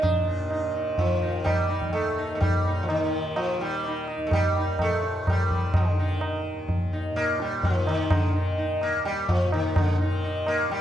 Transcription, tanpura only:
0.00 1.81 D#2 medium
0.00 2.39 A#2 medium
0.00 0.62 D#3 medium
0.62 1.22 D#3 medium
1.22 2.99 D#3 medium
1.81 4.17 D#2 medium
2.40 4.76 A#2 medium
2.99 3.58 D#3 medium
3.58 5.35 D#3 medium
4.17 6.53 D#2 medium
4.77 7.11 A#2 medium
5.35 5.94 D#3 medium
5.94 7.70 D#3 medium
6.53 8.87 D#2 medium
7.11 9.45 A#2 medium
7.70 8.27 D#3 medium
8.27 10.03 D#3 medium
8.88 10.80 D#2 medium
9.45 10.80 A#2 medium
10.03 10.62 D#3 medium
10.62 10.80 D#3 medium

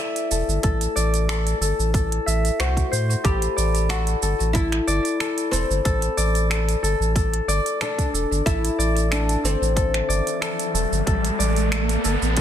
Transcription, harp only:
0.00 0.31 A4 medium
0.00 0.95 D5 loud
0.00 1.71 E5 medium
0.31 0.63 A4 medium
0.63 1.28 A4 medium
0.96 2.80 D5 loud
1.29 1.61 A4 medium
1.61 1.93 A4 medium
1.94 3.23 A4 medium
2.26 3.99 E5 medium
2.59 2.91 C5 medium
2.91 4.89 C5 medium
3.24 3.89 A4 medium
3.56 4.87 D5 medium
3.89 4.22 A4 medium
4.22 4.54 A4 medium
4.55 5.19 A4 medium
4.87 6.17 D5 loud
5.20 5.51 A4 medium
5.52 5.84 A4 medium
5.85 6.50 A4 loud
6.17 7.48 D5 loud
6.50 6.82 A4 medium
6.83 7.15 A4 medium
7.16 7.81 A4 medium
7.48 8.78 D5 loud
7.81 8.13 A4 medium
8.13 8.45 A4 medium
8.46 9.10 A4 medium
8.79 10.08 D5 loud
9.11 9.43 A4 medium
9.43 9.76 A4 medium
9.76 10.41 A4 medium
10.09 11.38 D5 loud
10.41 10.74 A4 medium
10.74 11.06 A4 medium
11.06 11.71 A4 medium
11.39 12.41 D5 medium
11.71 12.04 A4 medium
12.05 12.37 A4 medium
12.37 12.41 A4 medium

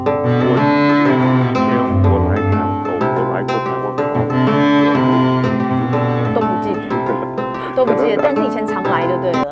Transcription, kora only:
0.00 0.13 C3 medium
0.00 0.56 A3 medium
0.00 1.38 C4 medium
0.00 0.99 G4 medium
0.06 1.10 D3 medium
0.40 0.89 A4 medium
0.57 2.52 A3 medium
0.89 2.21 A4 medium
1.05 2.08 C3 medium
1.05 2.62 E4 medium
1.22 2.74 F4 medium
1.55 3.35 C4 medium
1.71 3.12 G4 medium
2.04 3.05 D3 medium
2.36 2.85 A4 medium
2.52 4.46 A3 medium
2.85 4.17 A4 medium
3.01 4.03 C3 medium
3.01 4.57 E4 medium
3.16 4.68 F4 medium
3.49 5.29 C4 medium
3.66 5.07 G4 medium
3.98 5.00 D3 medium
4.30 4.78 A4 medium
4.47 6.41 A3 medium
4.79 6.10 A4 medium
4.95 5.97 C3 medium
4.95 6.51 E4 medium
5.12 6.63 F4 medium
5.44 7.24 C4 medium
5.60 7.01 G4 medium
5.93 6.95 D3 medium
6.25 6.74 A4 medium
6.41 8.36 A3 medium
6.74 8.06 A4 medium
6.90 7.92 C3 medium
6.90 8.47 E4 medium
7.06 8.58 F4 medium
7.38 9.18 C4 medium
7.54 8.96 G4 medium
7.87 8.90 D3 medium
8.19 8.68 A4 medium
8.36 9.43 A3 medium
8.68 9.43 A4 medium
8.85 9.43 C3 medium
8.85 9.43 E4 medium
9.01 9.43 F4 medium
9.34 9.43 C4 medium

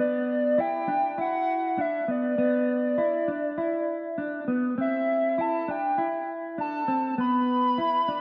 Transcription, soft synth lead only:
0.00 0.62 D5 medium
0.60 1.19 G5 loud
1.21 1.82 F#5 loud
1.81 2.12 E5 medium
2.11 4.49 D5 medium
4.81 5.42 E5 medium
5.41 5.72 A5 loud
5.71 6.29 G5 medium
6.60 7.15 A5 medium
7.20 8.21 B5 loud

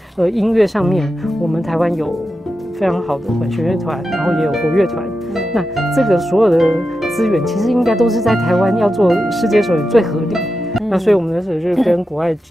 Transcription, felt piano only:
0.80 3.25 D3 medium
1.23 2.84 A3 soft
1.64 3.25 D4 soft
2.05 2.86 A4 medium
2.46 3.26 F4 soft
2.87 3.27 A4 soft
3.28 5.72 A#2 medium
3.69 5.30 F3 soft
4.11 5.72 D4 soft
4.52 5.33 A#4 medium
4.93 5.74 F4 medium
5.35 5.75 A#4 soft
5.76 8.23 D3 medium
6.18 7.01 F4 soft
6.60 8.23 D4 soft
7.02 7.84 F4 medium
7.44 8.25 A4 medium
7.86 8.26 F4 medium
8.27 10.70 A#2 medium
8.68 9.49 F4 soft
9.09 10.70 D4 medium
9.51 10.31 F4 medium
9.92 10.72 A#4 soft
10.33 10.73 F4 medium
10.74 10.78 A#2 medium

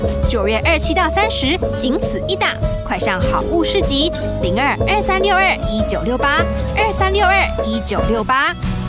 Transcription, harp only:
0.01 1.67 G#3 medium
0.01 1.61 C#4 medium
0.01 2.65 E4 medium
0.06 1.66 G#4 medium
1.60 3.24 A3 medium
1.60 3.26 C#4 medium
1.60 4.07 F#4 medium
1.65 3.24 A4 medium
3.18 4.18 G#3 medium
3.18 4.20 C4 medium
3.18 4.21 D#4 medium
3.24 4.22 G#4 medium
4.19 4.85 G#3 medium
4.19 4.85 C4 soft
4.19 4.87 D#4 soft
4.19 4.84 G#4 medium
4.78 6.42 A3 medium
4.78 6.38 C#4 medium
4.78 6.40 E4 medium
4.83 6.42 A4 medium
6.36 8.03 G#3 medium
6.36 7.97 C#4 medium
6.36 8.20 E4 medium
6.42 8.01 G#4 medium
7.95 8.20 A3 medium
7.95 8.20 C#4 medium
7.95 8.20 F#4 medium
8.01 8.20 A4 medium

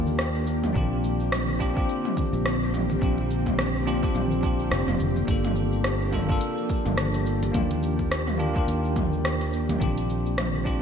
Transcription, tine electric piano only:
0.00 0.77 A#3 medium
0.00 0.74 D4 medium
0.00 0.76 F4 medium
0.00 0.78 G4 loud
0.73 1.56 C4 medium
0.73 1.57 D4 medium
0.73 1.58 F4 medium
0.78 1.59 G4 medium
1.59 1.72 C4 medium
1.59 1.72 D4 medium
1.59 1.73 F4 medium
1.59 1.73 G4 medium
1.74 2.98 C4 medium
1.74 2.98 D4 medium
1.74 2.99 F4 medium
1.79 3.00 G4 medium
2.99 3.83 C4 medium
2.99 3.84 D4 medium
2.99 3.84 F4 medium
3.04 3.85 G4 medium
3.86 3.97 C4 medium
3.86 3.98 D4 medium
3.86 3.98 F4 medium
3.86 3.98 G4 medium
4.02 4.40 C4 medium
4.02 4.41 D4 medium
4.02 4.41 F4 medium
4.02 4.42 G4 medium
4.41 5.24 C4 medium
4.41 5.25 D4 medium
4.41 5.26 F4 medium
4.46 5.27 G4 medium
5.26 6.09 A#3 medium
5.26 6.10 D4 medium
5.26 6.11 F4 medium
5.31 6.12 A4 medium
6.12 6.25 A#3 medium
6.12 6.25 D4 medium
6.12 6.26 F4 medium
6.12 6.26 A4 medium
6.27 7.51 A#3 medium
6.27 7.51 D4 medium
6.27 7.52 F4 medium
6.32 7.53 A4 medium
7.52 8.35 A#3 medium
7.52 8.36 D4 medium
7.52 8.37 F4 medium
7.57 8.38 G4 medium
8.38 8.50 A#3 medium
8.38 8.50 D4 medium
8.38 8.50 F4 medium
8.38 8.51 G4 loud
8.53 9.77 A#3 medium
8.53 9.78 D4 medium
8.53 9.79 F4 medium
8.58 9.79 G4 medium
9.79 10.62 C4 medium
9.79 10.63 D4 medium
9.79 10.64 F4 medium
9.84 10.64 G4 medium
10.64 10.77 C4 medium
10.64 10.78 D4 medium
10.64 10.78 F4 medium
10.64 10.79 G4 medium

